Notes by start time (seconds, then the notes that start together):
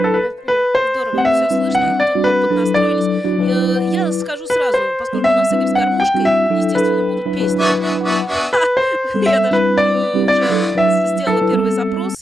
Already playing: F#3 D4 E4 A4
0.04 A4
0.14 B4
0.48 B4
0.75 C5
1.13 A3 C4 G4 B4
1.18 F#5
1.25 E5
1.50 G3 C4 D4 E4 B4
1.75 F#5
2.00 D5
2.15 G3 C4 D4 E4 F#4
2.24 B4
2.50 F#3 D4 E4 A4
2.74 F#3 D4 E4 A4 D5
3.24 F#3 D4 E4 F#4
3.38 F#3 D4 E4 B4
3.76 F#5
4.00 B4
4.50 B4
4.74 C5
5.13 G3 B3 C4 A4
5.24 E5
5.50 G3 C4 D4 E4 B4
5.75 F#5
6.00 G5
6.14 G3 C4 D4 E4 F#4
6.25 E5
6.50 F#3 D4 E4 A4
6.75 F#3 D4 E4 A4 B4
7.25 F#3 D4 E4 B4
7.40 F#3 D4 E4 B4
8.01 F#5
8.53 B4
8.77 C5
9.14 G3 B3 C4 A4
9.26 E5
9.51 G3 C4 D4 E4 B4
9.78 D5
10.13 G3 C4 D4 E4 G4
10.28 D5
10.49 F#3 D4 E4 A4
10.75 F#3 D4 E4 B4 E5
11.26 F#3 D4 E4 A4 B4
11.41 F#3 D4 E4 B4
11.51 G3 B3 C4 A4